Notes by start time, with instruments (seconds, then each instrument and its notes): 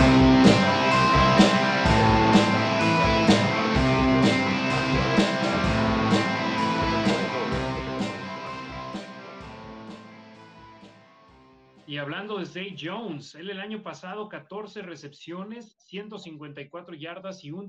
Already playing: picked electric bass C2, overdriven electric guitar C3 C4 E4
0.20 kick
0.33 picked electric bass C2
0.44 picked electric bass A1, overdriven electric guitar C4, snare, open hi-hat
0.57 picked electric bass G2
0.68 overdriven electric guitar E4
0.91 picked electric bass C2, overdriven electric guitar C5, open hi-hat
1.14 picked electric bass C2, overdriven electric guitar E4, kick
1.38 overdriven electric guitar C4, snare, open hi-hat
1.63 overdriven electric guitar G3
1.85 picked electric bass A1, overdriven electric guitar A2, kick, open hi-hat
2.09 kick
2.22 picked electric bass A1
2.32 picked electric bass A2, overdriven electric guitar C4, snare, open hi-hat
2.46 picked electric bass A1
2.57 overdriven electric guitar E4
2.80 picked electric bass A2, overdriven electric guitar B4, open hi-hat
3.03 picked electric bass A2, overdriven electric guitar E4, kick
3.27 picked electric bass A1, overdriven electric guitar C4, snare, open hi-hat
3.51 overdriven electric guitar A3
3.74 picked electric bass C2, overdriven electric guitar C3, kick, open hi-hat
3.99 kick
4.11 picked electric bass C2
4.22 picked electric bass A1, overdriven electric guitar C4, snare, open hi-hat
4.34 picked electric bass G2
4.47 overdriven electric guitar E4
4.70 picked electric bass C2, overdriven electric guitar C5, open hi-hat
4.93 picked electric bass C2, overdriven electric guitar E4, kick
5.16 overdriven electric guitar C4, snare, open hi-hat
5.42 overdriven electric guitar G3, snare
5.53 floor tom
5.64 picked electric bass A1, overdriven electric guitar A2, string section C4 A4 E5 B5, kick, open hi-hat
5.87 kick
5.99 picked electric bass A1
6.10 picked electric bass A2, overdriven electric guitar C4, snare, open hi-hat
6.23 picked electric bass A1
6.35 overdriven electric guitar E4
6.57 picked electric bass A2, overdriven electric guitar B4, open hi-hat
6.81 picked electric bass A2, overdriven electric guitar E4, kick
7.04 picked electric bass B1, overdriven electric guitar C4, snare, open hi-hat
7.28 overdriven electric guitar A3
7.52 picked electric bass C2, overdriven electric guitar C3, string section G4 E5 C6, kick, open hi-hat
7.75 kick
7.87 picked electric bass C2
7.99 picked electric bass A1, overdriven electric guitar C4, snare, open hi-hat
8.11 picked electric bass G2
8.25 overdriven electric guitar E4
8.46 picked electric bass C2, overdriven electric guitar C5, open hi-hat
8.69 picked electric bass C2, overdriven electric guitar E4, kick
8.93 overdriven electric guitar C4, snare, open hi-hat
9.19 overdriven electric guitar G3
9.40 picked electric bass A1, overdriven electric guitar A2, string section C4 A4 B5, kick, open hi-hat
9.64 kick
9.76 picked electric bass A1
9.87 picked electric bass A2, overdriven electric guitar C4, snare, open hi-hat
9.99 picked electric bass A1
10.12 overdriven electric guitar E4
10.35 picked electric bass A2, overdriven electric guitar B4, open hi-hat
10.58 picked electric bass A2, overdriven electric guitar E4, kick
10.81 picked electric bass A1, overdriven electric guitar C4, snare, open hi-hat
11.06 overdriven electric guitar A3
11.28 picked electric bass C2, overdriven electric guitar C3, string section G4 E5 C6, kick, open hi-hat
11.52 kick
11.65 picked electric bass C2
11.75 picked electric bass A1, overdriven electric guitar C4, snare, open hi-hat
11.89 picked electric bass G2
12.00 overdriven electric guitar E4
12.22 picked electric bass C2, overdriven electric guitar C5, open hi-hat
12.46 picked electric bass C2, overdriven electric guitar E4, kick
12.68 overdriven electric guitar C4, snare, open hi-hat
12.93 overdriven electric guitar G3